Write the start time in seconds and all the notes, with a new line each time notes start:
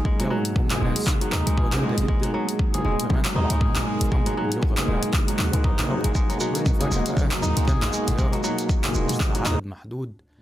Already playing: B2 F#3 G#3 A#3 D#4 G#4
0.05 G#1 G#3, kick, high conga
0.19 F#3, closed hi-hat, muted conga
0.30 F#3
0.45 closed hi-hat
0.56 kick, muted conga
0.70 G#4, clap, closed hi-hat, low conga
0.81 D#1 G#3, muted conga
0.96 closed hi-hat
1.07 kick, clap, muted conga, low conga
1.21 F#3, closed hi-hat
1.32 D#2 D#4, clap, muted conga, high conga, low conga
1.46 C#2 G#3, closed hi-hat, high conga
1.58 G#4, kick
1.72 G#1, clap, closed hi-hat, muted conga, low conga
1.83 G#3, high conga
1.98 G#1, closed hi-hat, muted conga
2.08 G#1 G#3, kick, high conga
2.23 F#3, closed hi-hat, muted conga
2.34 F#3
2.49 closed hi-hat
2.59 kick, muted conga
2.74 G#4, closed hi-hat, high conga, low conga
2.84 D#1 G#3, muted conga
3.00 closed hi-hat
3.10 kick, muted conga, high conga, low conga
3.25 F#3, clap, closed hi-hat
3.35 D#2 D#4, muted conga, high conga
3.50 C#2 G#3, closed hi-hat
3.61 G#4, kick
3.75 G#1, clap, closed hi-hat, muted conga
3.87 G#3
4.01 G#1, closed hi-hat, muted conga
4.12 G#1 G#3, kick, high conga
4.26 F#3, closed hi-hat, muted conga
4.37 F#3
4.52 closed hi-hat
4.62 kick, muted conga
4.77 G#4, clap, closed hi-hat, low conga
4.88 D#1 G#3, muted conga
5.03 closed hi-hat
5.13 kick, clap, muted conga, low conga
5.28 F#3, closed hi-hat
5.38 D#2 F#4, clap, muted conga, high conga, low conga
5.53 C#2 G#3, closed hi-hat, high conga
5.64 D#4, kick
5.79 G#1, clap, closed hi-hat, muted conga, low conga
5.89 F#3, high conga
6.04 G#1 G#3, closed hi-hat, muted conga
6.15 G#1 G#3 F#4, kick, high conga, shekere
6.30 F#3, closed hi-hat, muted conga, shekere
6.40 F#3, shekere
6.55 closed hi-hat, shekere
6.66 kick, muted conga, shekere
6.81 G#4, closed hi-hat, high conga, low conga, shekere
6.92 D#1 G#3, muted conga, shekere
7.06 closed hi-hat, shekere
7.17 kick, muted conga, high conga, low conga, shekere
7.31 F#3, clap, closed hi-hat, shekere
7.42 D#2 D#4, muted conga, high conga, shekere
7.57 C#2 G#3, closed hi-hat, shekere
7.67 G#4, kick, shekere
7.81 G#1, clap, closed hi-hat, muted conga, shekere
7.93 G#3, shekere
8.07 G#1, closed hi-hat, mid tom, muted conga, shekere
8.18 G#1 G#3, kick, high conga, shekere
8.33 F#3, closed hi-hat, muted conga, shekere
8.44 F#3, shekere
8.58 closed hi-hat, shekere
8.69 kick, muted conga, shekere
8.84 G#4, clap, closed hi-hat, low conga
8.94 D#1 G#3, muted conga, shekere
9.08 closed hi-hat, mid tom, shekere
9.20 kick, clap, muted conga, low conga, shekere
9.35 F#3, closed hi-hat, shekere
9.46 D#2 D#4, clap, muted conga, high conga, low conga, shekere